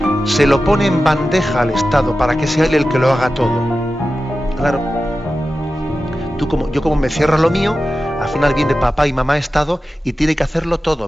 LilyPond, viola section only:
\new Staff \with { instrumentName = "Viola section" } { \time 3/4 \key ees \major \tempo 4 = 102 << { f'8 bes'4. aes'8 g'8 | f'8 ees'4. ees'4 | f'2 bes'4 | g'2~ g'8 r8 |
r2. | } \\ { f'4 ees'8 c'8 f'4~ | f'4 ees'8 d'8 ees'8 ees'8 | d'8 f'8 ees'4 d'8 d'8 | ees'2~ ees'8 r8 |
r2. | } >> }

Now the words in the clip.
se lo pone en bandeja al Estado para que sea él el que lo haga todo. Claro. Tú como, yo como me cierro lo mío, al final viene papá y mamá Estado y tiene que hacerlo todo.